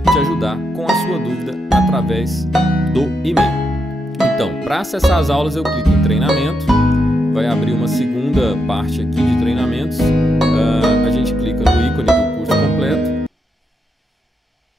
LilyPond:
<<
  \new Staff \with { instrumentName = "Five-string banjo" } { \time 4/4 \key gis \minor \tempo 4 = 72 b''4 ais''4 gis''4 fis''4 | gis''4 e''4 cis''8. dis''8. cis''8 | b'2.~ b'8 r8 | r8 cis''8 dis''4 fis''8 e''8 dis''4 | }
  \new Staff \with { instrumentName = "Steel-string acoustic guitar" } { \time 4/4 \key gis \minor <e gis b e' gis'>4 <e gis b e' gis'>8 <b e' gis'>8 <fis b dis' b'>4 <dis fis b dis' b'>8 <b dis' b'>8 | <cis gis cis' e' gis'>4 <cis gis cis' e' gis'>8 <cis' e' gis'>8 <gis cis' dis' ais'>4 <dis g cis' dis' ais'>8 <cis' dis' ais'>8 | <gis, dis gis b dis' gis'>4 <gis, dis gis b dis' gis'>8 <gis b dis' gis'>8 <gis b dis' gis'>4 <gis, dis gis b dis' gis'>8 <gis b dis' gis'>8 | <gis, dis gis b dis' ais'>4 <gis, dis gis b dis' ais'>4 <gis b dis' ais'>8 <gis b ais'>8 <gis, dis gis b dis' ais'>8 <gis b dis' ais'>8 | }
  \new Staff \with { instrumentName = "Upright piano" } { \time 4/4 \key gis \minor r1 | r1 | r1 | b8 b8 ais'8 b4 b8 ais'8 dis'8 | }
  \new Staff \with { instrumentName = "Upright bass" } { \clef bass \time 4/4 \key gis \minor e,8 r4. dis,2 | cis,8 r4. dis,4 dis,4 | gis,,8 r4. dis,2 | gis,,2 dis,8 dis,4. | }
>>